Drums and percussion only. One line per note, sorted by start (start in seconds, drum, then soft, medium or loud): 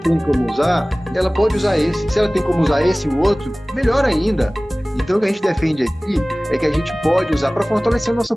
0.05 low woodblock medium
0.05 shaker medium
0.19 shaker soft
0.33 kick loud
0.33 cross-stick medium
0.33 shaker soft
0.48 low woodblock medium
0.48 shaker soft
0.63 shaker medium
0.78 shaker soft
0.91 kick loud
0.91 cross-stick medium
0.91 low woodblock medium
0.91 shaker soft
1.06 cross-stick medium
1.06 shaker soft
1.21 shaker medium
1.35 low woodblock medium
1.50 kick loud
1.50 crash loud
1.50 low woodblock medium
1.50 shaker soft
1.65 shaker soft
1.79 shaker medium
1.93 low woodblock medium
1.93 shaker soft
2.08 kick loud
2.08 shaker soft
2.23 shaker soft
2.37 low woodblock medium
2.37 shaker medium
2.52 shaker soft
2.66 kick loud
2.66 cross-stick medium
2.66 shaker soft
2.81 low woodblock medium
2.81 shaker soft
2.96 shaker medium
3.10 shaker soft
3.25 kick loud
3.25 low woodblock medium
3.25 shaker soft
3.39 shaker soft
3.44 shaker soft
3.49 shaker soft
3.54 shaker medium
3.59 shaker soft
3.64 shaker soft
3.69 low woodblock medium
3.69 shaker soft
3.83 kick loud
3.83 shaker soft
3.98 shaker soft
4.12 low woodblock medium
4.12 shaker medium
4.27 shaker soft
4.41 kick loud
4.41 shaker soft
4.56 low woodblock medium
4.56 shaker soft
4.70 shaker medium
4.85 shaker soft
4.88 shaker soft
4.90 shaker soft
4.92 shaker soft
4.95 shaker soft
4.97 kick loud
4.97 cross-stick medium
4.97 low woodblock medium
4.97 shaker soft
5.00 shaker soft
5.14 shaker soft
5.29 shaker medium
5.43 low woodblock medium
5.43 shaker soft
5.57 kick loud
5.57 shaker soft
5.72 shaker soft
5.87 low woodblock medium
5.87 shaker medium
6.02 shaker soft
6.16 kick loud
6.16 shaker soft
6.30 low woodblock medium
6.30 shaker soft
6.45 shaker medium
6.59 shaker soft
6.74 kick loud
6.74 low woodblock medium
6.74 shaker soft
6.89 shaker soft
7.03 shaker medium
7.18 low woodblock medium
7.18 shaker soft
7.33 kick loud
7.33 cross-stick medium
7.33 shaker soft
7.47 shaker soft
7.62 low woodblock medium
7.62 shaker medium
7.77 shaker soft
7.91 kick loud
7.91 shaker soft
8.06 low woodblock medium
8.20 shaker medium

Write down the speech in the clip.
tem como usar, ela pode usar esse. Se ela tem como usar esse e o outro, melhor ainda. Então, o que a gente defende aqui é que a gente pode usar para fortalecer o nosso